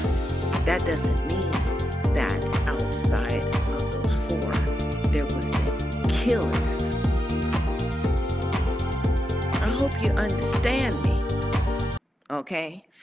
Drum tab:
CC |x---------------|----------------|----------------|----------------|
HH |xxxxxxxxxxxxxxxx|xxxxxxxxxxxxxxxx|xxxxxxxxxxxxxxxx|xxxxxxxxxxxxxxxx|
CP |----x-------x---|----x-------x---|----x-------x---|----x-------x---|
BD |o---o---o---o---|o---o---o---o---|o---o---o---o---|o---o---o---o---|

CC |----------------|----------------|
HH |xxxxxxxxxxxxxxxx|xxxxxxxxxxxxxxxx|
CP |----x-------x---|----x-------x---|
BD |o---o---o---o---|o---o---o---o---|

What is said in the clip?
That doesn't mean that outside of those four, there wasn't killers. I hope you understand me. Okay?